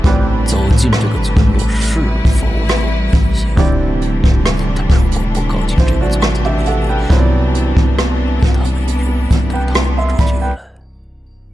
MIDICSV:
0, 0, Header, 1, 5, 480
1, 0, Start_track
1, 0, Tempo, 882353
1, 23, Time_signature, 4, 2, 24, 8
1, 5753, End_track
2, 0, Start_track
2, 0, Title_t, "Grand piano"
2, 0, Program_c, 0, 0
2, 0, Control_c, 0, 64, 127
2, 21, Note_on_c, 0, 45, 71
2, 24, Note_on_c, 0, 52, 62
2, 28, Note_on_c, 0, 60, 61
2, 29, Control_c, 0, 64, 0
2, 31, Note_on_c, 0, 67, 63
2, 35, Note_on_c, 0, 71, 66
2, 39, Note_on_c, 0, 74, 75
2, 124, Control_c, 0, 64, 127
2, 1920, Note_off_c, 0, 45, 0
2, 1922, Note_off_c, 0, 52, 0
2, 1924, Note_off_c, 0, 60, 0
2, 1925, Note_off_c, 0, 67, 0
2, 1927, Note_off_c, 0, 71, 0
2, 1929, Note_off_c, 0, 74, 0
2, 1938, Note_on_c, 0, 50, 75
2, 1942, Note_on_c, 0, 60, 64
2, 1948, Note_on_c, 0, 64, 65
2, 1950, Control_c, 0, 64, 0
2, 1952, Note_on_c, 0, 67, 66
2, 1957, Note_on_c, 0, 74, 80
2, 2052, Control_c, 0, 64, 127
2, 3124, Note_off_c, 0, 64, 0
2, 3126, Note_off_c, 0, 67, 0
2, 3128, Note_off_c, 0, 74, 0
2, 3149, Note_on_c, 0, 72, 60
2, 3153, Note_on_c, 0, 64, 51
2, 3260, Note_off_c, 0, 72, 0
2, 3262, Note_off_c, 0, 64, 0
2, 3269, Note_on_c, 0, 74, 64
2, 3273, Note_on_c, 0, 66, 57
2, 3495, Note_off_c, 0, 74, 0
2, 3497, Note_off_c, 0, 66, 0
2, 3510, Note_on_c, 0, 76, 69
2, 3512, Note_on_c, 0, 67, 55
2, 3621, Note_off_c, 0, 76, 0
2, 3622, Note_off_c, 0, 67, 0
2, 3626, Note_on_c, 0, 78, 62
2, 3631, Note_on_c, 0, 69, 56
2, 3739, Note_off_c, 0, 78, 0
2, 3741, Note_off_c, 0, 69, 0
2, 3749, Note_on_c, 0, 79, 62
2, 3752, Note_on_c, 0, 71, 54
2, 3839, Note_off_c, 0, 50, 0
2, 3841, Note_off_c, 0, 60, 0
2, 3859, Note_on_c, 0, 48, 72
2, 3862, Note_on_c, 0, 59, 67
2, 3867, Note_on_c, 0, 64, 66
2, 3871, Control_c, 0, 64, 0
2, 3873, Note_on_c, 0, 54, 67
2, 3877, Note_on_c, 0, 72, 59
2, 3906, Note_off_c, 0, 72, 0
2, 3912, Note_on_c, 0, 74, 78
2, 3954, Control_c, 0, 64, 127
2, 3974, Note_off_c, 0, 79, 0
2, 3976, Note_off_c, 0, 71, 0
2, 5066, Note_off_c, 0, 74, 0
2, 5187, Note_on_c, 0, 79, 62
2, 5190, Note_on_c, 0, 71, 52
2, 5413, Note_off_c, 0, 79, 0
2, 5415, Note_off_c, 0, 71, 0
2, 5424, Note_on_c, 0, 84, 66
2, 5428, Note_on_c, 0, 76, 55
2, 5538, Note_off_c, 0, 84, 0
2, 5540, Note_off_c, 0, 76, 0
2, 5546, Note_on_c, 0, 83, 65
2, 5549, Note_on_c, 0, 74, 57
2, 5659, Note_off_c, 0, 83, 0
2, 5660, Note_off_c, 0, 74, 0
2, 5667, Note_on_c, 0, 79, 63
2, 5670, Note_on_c, 0, 71, 52
2, 5753, Note_off_c, 0, 48, 0
2, 5753, Note_off_c, 0, 54, 0
2, 5753, Note_off_c, 0, 59, 0
2, 5753, Note_off_c, 0, 64, 0
2, 5753, Note_off_c, 0, 71, 0
2, 5753, Note_off_c, 0, 79, 0
2, 5753, End_track
3, 0, Start_track
3, 0, Title_t, "String section"
3, 0, Program_c, 1, 48
3, 0, Note_on_c, 1, 48, 73
3, 0, Note_on_c, 1, 62, 76
3, 22, Note_on_c, 1, 55, 64
3, 22, Note_on_c, 1, 57, 61
3, 22, Note_on_c, 1, 71, 66
3, 968, Note_off_c, 1, 62, 0
3, 983, Note_on_c, 1, 64, 83
3, 1923, Note_off_c, 1, 57, 0
3, 1924, Note_off_c, 1, 71, 0
3, 1933, Note_off_c, 1, 64, 0
3, 1945, Note_on_c, 1, 57, 64
3, 1946, Note_on_c, 1, 52, 65
3, 1946, Note_on_c, 1, 62, 80
3, 3841, Note_off_c, 1, 55, 0
3, 3845, Note_off_c, 1, 57, 0
3, 3862, Note_on_c, 1, 59, 65
3, 5753, Note_off_c, 1, 48, 0
3, 5753, Note_off_c, 1, 52, 0
3, 5753, Note_off_c, 1, 59, 0
3, 5753, Note_off_c, 1, 62, 0
3, 5753, End_track
4, 0, Start_track
4, 0, Title_t, "808-style bass"
4, 0, Program_c, 2, 38
4, 25, Note_on_c, 2, 33, 95
4, 266, Note_on_c, 2, 36, 103
4, 274, Note_off_c, 2, 33, 0
4, 379, Note_off_c, 2, 36, 0
4, 387, Note_on_c, 2, 45, 100
4, 625, Note_on_c, 2, 31, 94
4, 633, Note_off_c, 2, 45, 0
4, 738, Note_off_c, 2, 31, 0
4, 746, Note_on_c, 2, 33, 108
4, 1205, Note_off_c, 2, 33, 0
4, 1226, Note_on_c, 2, 33, 103
4, 1686, Note_off_c, 2, 33, 0
4, 1707, Note_on_c, 2, 33, 101
4, 1935, Note_off_c, 2, 33, 0
4, 1946, Note_on_c, 2, 26, 106
4, 2290, Note_off_c, 2, 26, 0
4, 2308, Note_on_c, 2, 26, 94
4, 2651, Note_off_c, 2, 26, 0
4, 2666, Note_on_c, 2, 26, 97
4, 3126, Note_off_c, 2, 26, 0
4, 3146, Note_on_c, 2, 33, 104
4, 3843, Note_off_c, 2, 33, 0
4, 3866, Note_on_c, 2, 36, 111
4, 4210, Note_off_c, 2, 36, 0
4, 4226, Note_on_c, 2, 36, 99
4, 4571, Note_off_c, 2, 36, 0
4, 4585, Note_on_c, 2, 36, 103
4, 5045, Note_off_c, 2, 36, 0
4, 5065, Note_on_c, 2, 36, 105
4, 5525, Note_off_c, 2, 36, 0
4, 5545, Note_on_c, 2, 36, 102
4, 5753, Note_off_c, 2, 36, 0
4, 5753, End_track
5, 0, Start_track
5, 0, Title_t, "Drums"
5, 23, Note_on_c, 9, 36, 120
5, 24, Note_on_c, 9, 42, 59
5, 77, Note_off_c, 9, 36, 0
5, 78, Note_off_c, 9, 42, 0
5, 264, Note_on_c, 9, 42, 62
5, 318, Note_off_c, 9, 42, 0
5, 385, Note_on_c, 9, 36, 88
5, 440, Note_off_c, 9, 36, 0
5, 504, Note_on_c, 9, 37, 92
5, 505, Note_on_c, 9, 42, 63
5, 559, Note_off_c, 9, 37, 0
5, 559, Note_off_c, 9, 42, 0
5, 743, Note_on_c, 9, 36, 98
5, 743, Note_on_c, 9, 42, 38
5, 797, Note_off_c, 9, 42, 0
5, 798, Note_off_c, 9, 36, 0
5, 863, Note_on_c, 9, 42, 64
5, 917, Note_off_c, 9, 42, 0
5, 987, Note_on_c, 9, 42, 68
5, 1041, Note_off_c, 9, 42, 0
5, 1224, Note_on_c, 9, 36, 79
5, 1226, Note_on_c, 9, 42, 61
5, 1279, Note_off_c, 9, 36, 0
5, 1280, Note_off_c, 9, 42, 0
5, 1461, Note_on_c, 9, 42, 70
5, 1466, Note_on_c, 9, 37, 102
5, 1515, Note_off_c, 9, 42, 0
5, 1521, Note_off_c, 9, 37, 0
5, 1700, Note_on_c, 9, 42, 66
5, 1704, Note_on_c, 9, 36, 84
5, 1755, Note_off_c, 9, 42, 0
5, 1758, Note_off_c, 9, 36, 0
5, 1944, Note_on_c, 9, 36, 118
5, 1945, Note_on_c, 9, 42, 65
5, 1998, Note_off_c, 9, 36, 0
5, 1999, Note_off_c, 9, 42, 0
5, 2185, Note_on_c, 9, 42, 57
5, 2239, Note_off_c, 9, 42, 0
5, 2306, Note_on_c, 9, 36, 89
5, 2360, Note_off_c, 9, 36, 0
5, 2424, Note_on_c, 9, 37, 92
5, 2424, Note_on_c, 9, 42, 64
5, 2478, Note_off_c, 9, 37, 0
5, 2479, Note_off_c, 9, 42, 0
5, 2664, Note_on_c, 9, 36, 101
5, 2664, Note_on_c, 9, 42, 41
5, 2718, Note_off_c, 9, 36, 0
5, 2718, Note_off_c, 9, 42, 0
5, 2783, Note_on_c, 9, 42, 65
5, 2838, Note_off_c, 9, 42, 0
5, 2908, Note_on_c, 9, 42, 68
5, 2962, Note_off_c, 9, 42, 0
5, 3144, Note_on_c, 9, 36, 81
5, 3146, Note_on_c, 9, 42, 59
5, 3199, Note_off_c, 9, 36, 0
5, 3200, Note_off_c, 9, 42, 0
5, 3381, Note_on_c, 9, 42, 68
5, 3386, Note_on_c, 9, 37, 100
5, 3435, Note_off_c, 9, 42, 0
5, 3441, Note_off_c, 9, 37, 0
5, 3621, Note_on_c, 9, 42, 62
5, 3675, Note_off_c, 9, 42, 0
5, 3863, Note_on_c, 9, 42, 62
5, 3864, Note_on_c, 9, 36, 111
5, 3918, Note_off_c, 9, 36, 0
5, 3918, Note_off_c, 9, 42, 0
5, 4105, Note_on_c, 9, 42, 62
5, 4160, Note_off_c, 9, 42, 0
5, 4225, Note_on_c, 9, 36, 91
5, 4279, Note_off_c, 9, 36, 0
5, 4344, Note_on_c, 9, 37, 89
5, 4344, Note_on_c, 9, 42, 66
5, 4399, Note_off_c, 9, 37, 0
5, 4399, Note_off_c, 9, 42, 0
5, 4583, Note_on_c, 9, 42, 41
5, 4584, Note_on_c, 9, 36, 101
5, 4638, Note_off_c, 9, 36, 0
5, 4638, Note_off_c, 9, 42, 0
5, 4704, Note_on_c, 9, 42, 66
5, 4759, Note_off_c, 9, 42, 0
5, 4829, Note_on_c, 9, 42, 70
5, 4883, Note_off_c, 9, 42, 0
5, 5064, Note_on_c, 9, 36, 79
5, 5065, Note_on_c, 9, 42, 62
5, 5118, Note_off_c, 9, 36, 0
5, 5120, Note_off_c, 9, 42, 0
5, 5301, Note_on_c, 9, 42, 69
5, 5306, Note_on_c, 9, 37, 101
5, 5355, Note_off_c, 9, 42, 0
5, 5360, Note_off_c, 9, 37, 0
5, 5540, Note_on_c, 9, 42, 62
5, 5543, Note_on_c, 9, 36, 86
5, 5595, Note_off_c, 9, 42, 0
5, 5598, Note_off_c, 9, 36, 0
5, 5753, End_track
0, 0, End_of_file